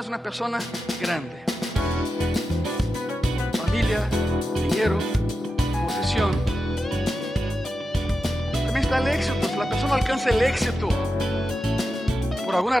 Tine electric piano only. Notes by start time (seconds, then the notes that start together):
1.75 G#3 D4 E4 F#4 B4
4.11 G#3 D4 E4 F#4 B4
5.59 B5
5.74 G#5
5.88 F#5
6.03 D5
6.46 G#3 D4 E4 F#4 B4
8.82 G3 D4 E4 F#4 B4
8.88 G#3
10.89 A3 C#4 E4 F#4 C#5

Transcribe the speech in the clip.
es una persona grande. Familia, dinero, posición. También está el éxito. Si la persona alcanza el éxito por alguna